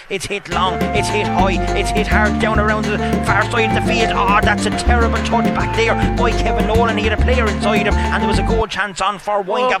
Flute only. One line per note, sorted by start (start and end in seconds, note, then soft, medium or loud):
0.69 0.95 F5 medium
0.98 1.29 A5 loud
1.27 1.55 G5 medium
1.56 2.09 F5 medium
3.00 3.26 F5 medium
3.28 3.55 A5 medium
3.58 3.84 G5 medium
3.87 4.40 F5 medium
5.31 5.58 F5 medium
5.60 5.86 A5 loud
5.89 6.15 G5 medium
6.18 6.71 F5 medium
7.62 7.92 F5 medium
7.91 8.19 A5 loud
8.21 8.37 A5 medium
8.35 8.49 G5 medium
8.50 8.62 F5 medium